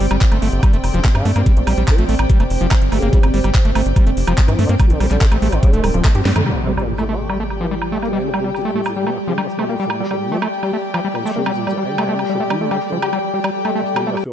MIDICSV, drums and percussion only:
0, 0, Header, 1, 2, 480
1, 0, Start_track
1, 0, Tempo, 416667
1, 1684, Time_signature, 4, 2, 24, 8
1, 16406, End_track
2, 0, Start_track
2, 0, Title_t, "Drums"
2, 4, Note_on_c, 9, 46, 106
2, 120, Note_off_c, 9, 46, 0
2, 125, Note_on_c, 9, 42, 51
2, 125, Note_on_c, 9, 76, 84
2, 240, Note_off_c, 9, 42, 0
2, 240, Note_off_c, 9, 76, 0
2, 245, Note_on_c, 9, 36, 119
2, 245, Note_on_c, 9, 39, 113
2, 245, Note_on_c, 9, 42, 89
2, 360, Note_off_c, 9, 36, 0
2, 360, Note_off_c, 9, 39, 0
2, 360, Note_off_c, 9, 42, 0
2, 365, Note_on_c, 9, 42, 51
2, 365, Note_on_c, 9, 76, 41
2, 480, Note_off_c, 9, 42, 0
2, 480, Note_off_c, 9, 76, 0
2, 485, Note_on_c, 9, 46, 108
2, 600, Note_off_c, 9, 46, 0
2, 604, Note_on_c, 9, 42, 53
2, 720, Note_off_c, 9, 42, 0
2, 725, Note_on_c, 9, 36, 124
2, 725, Note_on_c, 9, 42, 90
2, 725, Note_on_c, 9, 76, 84
2, 840, Note_off_c, 9, 36, 0
2, 840, Note_off_c, 9, 42, 0
2, 840, Note_off_c, 9, 76, 0
2, 845, Note_on_c, 9, 42, 50
2, 960, Note_off_c, 9, 42, 0
2, 964, Note_on_c, 9, 46, 108
2, 964, Note_on_c, 9, 76, 43
2, 1080, Note_off_c, 9, 46, 0
2, 1080, Note_off_c, 9, 76, 0
2, 1084, Note_on_c, 9, 42, 49
2, 1200, Note_off_c, 9, 42, 0
2, 1204, Note_on_c, 9, 39, 116
2, 1204, Note_on_c, 9, 42, 88
2, 1205, Note_on_c, 9, 36, 116
2, 1320, Note_off_c, 9, 36, 0
2, 1320, Note_off_c, 9, 39, 0
2, 1320, Note_off_c, 9, 42, 0
2, 1324, Note_on_c, 9, 42, 49
2, 1324, Note_on_c, 9, 76, 83
2, 1440, Note_off_c, 9, 42, 0
2, 1440, Note_off_c, 9, 76, 0
2, 1444, Note_on_c, 9, 46, 106
2, 1560, Note_off_c, 9, 46, 0
2, 1565, Note_on_c, 9, 42, 52
2, 1565, Note_on_c, 9, 76, 43
2, 1680, Note_off_c, 9, 42, 0
2, 1680, Note_off_c, 9, 76, 0
2, 1684, Note_on_c, 9, 42, 90
2, 1685, Note_on_c, 9, 36, 116
2, 1800, Note_off_c, 9, 36, 0
2, 1800, Note_off_c, 9, 42, 0
2, 1804, Note_on_c, 9, 42, 54
2, 1920, Note_off_c, 9, 42, 0
2, 1924, Note_on_c, 9, 46, 104
2, 1924, Note_on_c, 9, 76, 86
2, 2039, Note_off_c, 9, 46, 0
2, 2039, Note_off_c, 9, 76, 0
2, 2044, Note_on_c, 9, 42, 52
2, 2160, Note_off_c, 9, 42, 0
2, 2164, Note_on_c, 9, 39, 115
2, 2164, Note_on_c, 9, 42, 94
2, 2164, Note_on_c, 9, 76, 42
2, 2165, Note_on_c, 9, 36, 114
2, 2280, Note_off_c, 9, 36, 0
2, 2280, Note_off_c, 9, 39, 0
2, 2280, Note_off_c, 9, 42, 0
2, 2280, Note_off_c, 9, 76, 0
2, 2284, Note_on_c, 9, 42, 54
2, 2399, Note_off_c, 9, 42, 0
2, 2404, Note_on_c, 9, 46, 103
2, 2519, Note_off_c, 9, 46, 0
2, 2524, Note_on_c, 9, 42, 54
2, 2524, Note_on_c, 9, 76, 88
2, 2639, Note_off_c, 9, 42, 0
2, 2639, Note_off_c, 9, 76, 0
2, 2644, Note_on_c, 9, 42, 94
2, 2645, Note_on_c, 9, 36, 116
2, 2759, Note_off_c, 9, 42, 0
2, 2760, Note_off_c, 9, 36, 0
2, 2764, Note_on_c, 9, 42, 52
2, 2764, Note_on_c, 9, 76, 41
2, 2879, Note_off_c, 9, 42, 0
2, 2879, Note_off_c, 9, 76, 0
2, 2884, Note_on_c, 9, 46, 102
2, 2999, Note_off_c, 9, 46, 0
2, 3004, Note_on_c, 9, 42, 52
2, 3119, Note_off_c, 9, 42, 0
2, 3124, Note_on_c, 9, 39, 116
2, 3124, Note_on_c, 9, 42, 93
2, 3124, Note_on_c, 9, 76, 85
2, 3125, Note_on_c, 9, 36, 114
2, 3239, Note_off_c, 9, 39, 0
2, 3239, Note_off_c, 9, 42, 0
2, 3239, Note_off_c, 9, 76, 0
2, 3240, Note_off_c, 9, 36, 0
2, 3244, Note_on_c, 9, 42, 54
2, 3359, Note_off_c, 9, 42, 0
2, 3364, Note_on_c, 9, 46, 100
2, 3364, Note_on_c, 9, 76, 42
2, 3479, Note_off_c, 9, 46, 0
2, 3479, Note_off_c, 9, 76, 0
2, 3484, Note_on_c, 9, 42, 53
2, 3600, Note_off_c, 9, 42, 0
2, 3604, Note_on_c, 9, 36, 115
2, 3604, Note_on_c, 9, 42, 94
2, 3719, Note_off_c, 9, 42, 0
2, 3720, Note_off_c, 9, 36, 0
2, 3724, Note_on_c, 9, 42, 54
2, 3724, Note_on_c, 9, 76, 82
2, 3840, Note_off_c, 9, 42, 0
2, 3840, Note_off_c, 9, 76, 0
2, 3845, Note_on_c, 9, 46, 101
2, 3960, Note_off_c, 9, 46, 0
2, 3964, Note_on_c, 9, 42, 55
2, 3964, Note_on_c, 9, 76, 40
2, 4080, Note_off_c, 9, 42, 0
2, 4080, Note_off_c, 9, 76, 0
2, 4085, Note_on_c, 9, 36, 115
2, 4085, Note_on_c, 9, 39, 117
2, 4085, Note_on_c, 9, 42, 98
2, 4200, Note_off_c, 9, 36, 0
2, 4200, Note_off_c, 9, 39, 0
2, 4200, Note_off_c, 9, 42, 0
2, 4205, Note_on_c, 9, 42, 55
2, 4320, Note_off_c, 9, 42, 0
2, 4324, Note_on_c, 9, 46, 101
2, 4324, Note_on_c, 9, 76, 82
2, 4440, Note_off_c, 9, 46, 0
2, 4440, Note_off_c, 9, 76, 0
2, 4444, Note_on_c, 9, 42, 56
2, 4560, Note_off_c, 9, 42, 0
2, 4564, Note_on_c, 9, 42, 96
2, 4564, Note_on_c, 9, 76, 41
2, 4565, Note_on_c, 9, 36, 114
2, 4680, Note_off_c, 9, 36, 0
2, 4680, Note_off_c, 9, 42, 0
2, 4680, Note_off_c, 9, 76, 0
2, 4684, Note_on_c, 9, 42, 55
2, 4800, Note_off_c, 9, 42, 0
2, 4804, Note_on_c, 9, 46, 100
2, 4920, Note_off_c, 9, 46, 0
2, 4924, Note_on_c, 9, 42, 54
2, 4924, Note_on_c, 9, 76, 81
2, 5040, Note_off_c, 9, 42, 0
2, 5040, Note_off_c, 9, 76, 0
2, 5044, Note_on_c, 9, 39, 119
2, 5044, Note_on_c, 9, 42, 95
2, 5045, Note_on_c, 9, 36, 115
2, 5159, Note_off_c, 9, 39, 0
2, 5159, Note_off_c, 9, 42, 0
2, 5160, Note_off_c, 9, 36, 0
2, 5164, Note_on_c, 9, 42, 53
2, 5164, Note_on_c, 9, 76, 40
2, 5280, Note_off_c, 9, 42, 0
2, 5280, Note_off_c, 9, 76, 0
2, 5284, Note_on_c, 9, 46, 99
2, 5400, Note_off_c, 9, 46, 0
2, 5404, Note_on_c, 9, 42, 55
2, 5520, Note_off_c, 9, 42, 0
2, 5524, Note_on_c, 9, 42, 96
2, 5524, Note_on_c, 9, 76, 78
2, 5525, Note_on_c, 9, 36, 117
2, 5639, Note_off_c, 9, 42, 0
2, 5639, Note_off_c, 9, 76, 0
2, 5640, Note_off_c, 9, 36, 0
2, 5645, Note_on_c, 9, 42, 57
2, 5760, Note_off_c, 9, 42, 0
2, 5764, Note_on_c, 9, 46, 103
2, 5764, Note_on_c, 9, 76, 40
2, 5880, Note_off_c, 9, 46, 0
2, 5880, Note_off_c, 9, 76, 0
2, 5885, Note_on_c, 9, 39, 37
2, 5885, Note_on_c, 9, 42, 57
2, 6000, Note_off_c, 9, 39, 0
2, 6000, Note_off_c, 9, 42, 0
2, 6005, Note_on_c, 9, 36, 116
2, 6005, Note_on_c, 9, 39, 120
2, 6005, Note_on_c, 9, 42, 99
2, 6120, Note_off_c, 9, 36, 0
2, 6120, Note_off_c, 9, 39, 0
2, 6120, Note_off_c, 9, 42, 0
2, 6124, Note_on_c, 9, 42, 57
2, 6124, Note_on_c, 9, 76, 79
2, 6240, Note_off_c, 9, 42, 0
2, 6240, Note_off_c, 9, 76, 0
2, 6244, Note_on_c, 9, 46, 105
2, 6359, Note_off_c, 9, 46, 0
2, 6365, Note_on_c, 9, 42, 57
2, 6365, Note_on_c, 9, 76, 40
2, 6480, Note_off_c, 9, 42, 0
2, 6480, Note_off_c, 9, 76, 0
2, 6485, Note_on_c, 9, 36, 118
2, 6485, Note_on_c, 9, 42, 100
2, 6600, Note_off_c, 9, 36, 0
2, 6600, Note_off_c, 9, 42, 0
2, 6605, Note_on_c, 9, 42, 56
2, 6720, Note_off_c, 9, 42, 0
2, 6724, Note_on_c, 9, 46, 104
2, 6724, Note_on_c, 9, 76, 79
2, 6840, Note_off_c, 9, 46, 0
2, 6840, Note_off_c, 9, 76, 0
2, 6844, Note_on_c, 9, 42, 55
2, 6960, Note_off_c, 9, 42, 0
2, 6964, Note_on_c, 9, 38, 61
2, 6964, Note_on_c, 9, 39, 119
2, 6964, Note_on_c, 9, 42, 98
2, 6964, Note_on_c, 9, 76, 39
2, 6965, Note_on_c, 9, 36, 115
2, 7080, Note_off_c, 9, 36, 0
2, 7080, Note_off_c, 9, 38, 0
2, 7080, Note_off_c, 9, 39, 0
2, 7080, Note_off_c, 9, 42, 0
2, 7080, Note_off_c, 9, 76, 0
2, 7084, Note_on_c, 9, 42, 56
2, 7084, Note_on_c, 9, 48, 62
2, 7200, Note_off_c, 9, 42, 0
2, 7200, Note_off_c, 9, 48, 0
2, 7204, Note_on_c, 9, 38, 86
2, 7204, Note_on_c, 9, 46, 100
2, 7319, Note_off_c, 9, 38, 0
2, 7319, Note_off_c, 9, 46, 0
2, 7324, Note_on_c, 9, 42, 56
2, 7324, Note_on_c, 9, 45, 84
2, 7324, Note_on_c, 9, 76, 78
2, 7439, Note_off_c, 9, 42, 0
2, 7439, Note_off_c, 9, 45, 0
2, 7439, Note_off_c, 9, 76, 0
2, 7444, Note_on_c, 9, 76, 36
2, 7560, Note_off_c, 9, 76, 0
2, 7804, Note_on_c, 9, 76, 73
2, 7920, Note_off_c, 9, 76, 0
2, 8044, Note_on_c, 9, 76, 36
2, 8159, Note_off_c, 9, 76, 0
2, 8404, Note_on_c, 9, 76, 73
2, 8520, Note_off_c, 9, 76, 0
2, 8645, Note_on_c, 9, 76, 36
2, 8760, Note_off_c, 9, 76, 0
2, 9004, Note_on_c, 9, 76, 73
2, 9120, Note_off_c, 9, 76, 0
2, 9244, Note_on_c, 9, 76, 37
2, 9360, Note_off_c, 9, 76, 0
2, 9604, Note_on_c, 9, 76, 74
2, 9719, Note_off_c, 9, 76, 0
2, 9845, Note_on_c, 9, 76, 37
2, 9960, Note_off_c, 9, 76, 0
2, 10205, Note_on_c, 9, 76, 76
2, 10320, Note_off_c, 9, 76, 0
2, 10444, Note_on_c, 9, 76, 36
2, 10560, Note_off_c, 9, 76, 0
2, 10804, Note_on_c, 9, 76, 75
2, 10920, Note_off_c, 9, 76, 0
2, 11045, Note_on_c, 9, 76, 36
2, 11160, Note_off_c, 9, 76, 0
2, 11404, Note_on_c, 9, 76, 77
2, 11520, Note_off_c, 9, 76, 0
2, 11645, Note_on_c, 9, 76, 38
2, 11760, Note_off_c, 9, 76, 0
2, 12005, Note_on_c, 9, 76, 75
2, 12120, Note_off_c, 9, 76, 0
2, 12245, Note_on_c, 9, 76, 38
2, 12360, Note_off_c, 9, 76, 0
2, 12604, Note_on_c, 9, 76, 76
2, 12720, Note_off_c, 9, 76, 0
2, 12844, Note_on_c, 9, 76, 38
2, 12960, Note_off_c, 9, 76, 0
2, 13204, Note_on_c, 9, 76, 76
2, 13319, Note_off_c, 9, 76, 0
2, 13444, Note_on_c, 9, 76, 39
2, 13559, Note_off_c, 9, 76, 0
2, 13804, Note_on_c, 9, 76, 79
2, 13919, Note_off_c, 9, 76, 0
2, 14044, Note_on_c, 9, 76, 41
2, 14159, Note_off_c, 9, 76, 0
2, 14404, Note_on_c, 9, 76, 80
2, 14519, Note_off_c, 9, 76, 0
2, 14644, Note_on_c, 9, 76, 40
2, 14759, Note_off_c, 9, 76, 0
2, 15004, Note_on_c, 9, 76, 81
2, 15119, Note_off_c, 9, 76, 0
2, 15124, Note_on_c, 9, 76, 39
2, 15239, Note_off_c, 9, 76, 0
2, 15484, Note_on_c, 9, 76, 79
2, 15600, Note_off_c, 9, 76, 0
2, 15724, Note_on_c, 9, 76, 40
2, 15839, Note_off_c, 9, 76, 0
2, 16084, Note_on_c, 9, 76, 83
2, 16200, Note_off_c, 9, 76, 0
2, 16324, Note_on_c, 9, 76, 40
2, 16406, Note_off_c, 9, 76, 0
2, 16406, End_track
0, 0, End_of_file